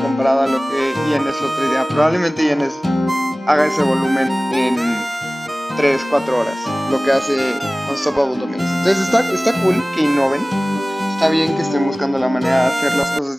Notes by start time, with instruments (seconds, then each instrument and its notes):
Already playing: steel-string acoustic guitar A#2 A#3, harmonica A#4
0.00 steel-string acoustic guitar C4 F4 A#4
0.22 steel-string acoustic guitar C4 F4 A#4
0.46 steel-string acoustic guitar A#3 C4 F4 A#4, harmonica E5
0.58 harmonica D5
0.69 steel-string acoustic guitar C4 F4 A#4
0.82 harmonica C5
0.94 steel-string acoustic guitar A#2 D#3 D#4 F4 A#4
1.18 steel-string acoustic guitar D#4 F4 A#4, harmonica D#5
1.41 steel-string acoustic guitar D#3 D#4 F4 A#4
1.66 steel-string acoustic guitar D#4 F4 A#4
1.89 steel-string acoustic guitar A#2 D#3 D#4 F4 A#4
2.13 steel-string acoustic guitar D#4 F4 A#4
2.36 steel-string acoustic guitar D#3 D#4 F4 A#4
2.59 steel-string acoustic guitar D#4 F4 A#4
2.83 steel-string acoustic guitar F2 F3 G3 C4 F4 G4
3.07 steel-string acoustic guitar C4 F4 G4, harmonica C6
3.31 steel-string acoustic guitar G3 C4 F4 G4
3.53 steel-string acoustic guitar G3 C4 F4 G4
3.58 harmonica C6
3.78 steel-string acoustic guitar F2 F3 G3 C4 F4 G4, harmonica A#5
4.02 steel-string acoustic guitar G3 C4 F4 G4, harmonica G5
4.26 steel-string acoustic guitar G3 C4 F4 G4, harmonica A#5
4.50 steel-string acoustic guitar G3 C4 F4 G4, harmonica A#5
4.74 steel-string acoustic guitar D#3 A#3 F4 A#4, harmonica F5
4.98 steel-string acoustic guitar A#3 F4 A#4
5.21 steel-string acoustic guitar D#3 A#3 F4 A#4
5.46 steel-string acoustic guitar A#3 F4 A#4, harmonica D#5
5.69 steel-string acoustic guitar D#3 A#3 F4 A#4, harmonica C5
5.93 steel-string acoustic guitar A#3 F4 A#4
6.18 steel-string acoustic guitar D#3 A#3 F4 A#4, harmonica A#4
6.41 steel-string acoustic guitar A#3 F4 A#4
6.65 steel-string acoustic guitar G#2 D#3 G#3 C4 D#4 G#4, harmonica D5
6.89 steel-string acoustic guitar G#3 C4 D#4 G#4, harmonica D#5
7.13 steel-string acoustic guitar G#3 C4 D#4 G#4
7.37 steel-string acoustic guitar G#3 C4 D#4 G#4, harmonica F5
7.60 steel-string acoustic guitar G#2 D#3 G#3 C4 D#4 G#4, harmonica D#5
7.85 steel-string acoustic guitar G#3 C4 D#4 G#4
8.10 steel-string acoustic guitar G#3 C4 D#4 G#4
8.33 steel-string acoustic guitar G#3 C4 D#4 G#4
8.58 steel-string acoustic guitar F2 C3 F3 C4 F4 A4, harmonica F5
8.82 steel-string acoustic guitar F3 C4 F4 A4
9.06 steel-string acoustic guitar F3 C4 F4 A4
9.31 steel-string acoustic guitar F3 C4 F4 A4, harmonica E5
9.54 steel-string acoustic guitar F2 C3 F3 C4 F4 A4
9.79 steel-string acoustic guitar F3 C4 F4 A4, harmonica C5
10.02 steel-string acoustic guitar F3 C4 F4 A4, harmonica C5
10.26 steel-string acoustic guitar F3 C4 F4 A4, harmonica B4
10.50 steel-string acoustic guitar G2 D3 G3 B3 D4 G4
10.75 steel-string acoustic guitar G3 B3 D4 G4
10.99 steel-string acoustic guitar G3 B3 D4 G4
11.22 steel-string acoustic guitar G3 B3 D4 G4
11.46 steel-string acoustic guitar G2 D3 G3 B3 D4 G4
11.69 steel-string acoustic guitar G3 B3 D4 G4
11.93 steel-string acoustic guitar G3 B3 D4 G4
12.17 steel-string acoustic guitar G3 B3 D4 G4
12.41 steel-string acoustic guitar A#2 F3 A#3 D4 A#4, harmonica F5
12.66 steel-string acoustic guitar A#3 D4 A#4
12.88 steel-string acoustic guitar F3 A#3 D4 A#4
13.11 steel-string acoustic guitar A#3 D4 A#4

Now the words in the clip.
comparado a lo que INS lo traía. Probablemente INS haga ese volumen en 3, 4 horas, lo que hace Unstoppable Domains. Entonces está, está cool que innoven, está bien que estén buscando la manera de hacer las cosas